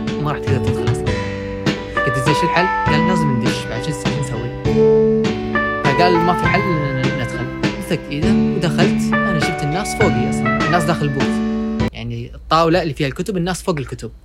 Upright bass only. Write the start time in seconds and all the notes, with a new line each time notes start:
Already playing: A1
1.07 G1
2.86 D2
3.46 B1
4.06 C2
4.65 D2
5.25 A1
5.84 B1
6.44 C2
8.23 D2
10.01 A1
11.80 G1